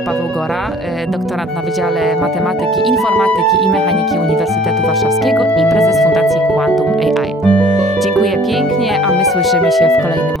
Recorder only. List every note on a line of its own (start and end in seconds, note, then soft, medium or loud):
0.00 1.09 C#5 medium
1.47 2.60 F#5 medium
2.58 2.99 A5 medium
2.58 2.63 B5 medium
2.98 3.39 B5 loud
3.38 3.76 A5 loud
3.75 4.12 G5 medium
4.10 4.46 F#5 medium
4.46 5.22 G5 loud
5.21 7.07 E5 medium
7.42 8.54 D5 loud
8.53 8.90 F#5 loud
8.89 9.29 G5 loud
8.89 8.93 G#5 medium
9.28 9.64 F#5 loud
9.63 10.00 E5 loud
9.99 10.35 D5 loud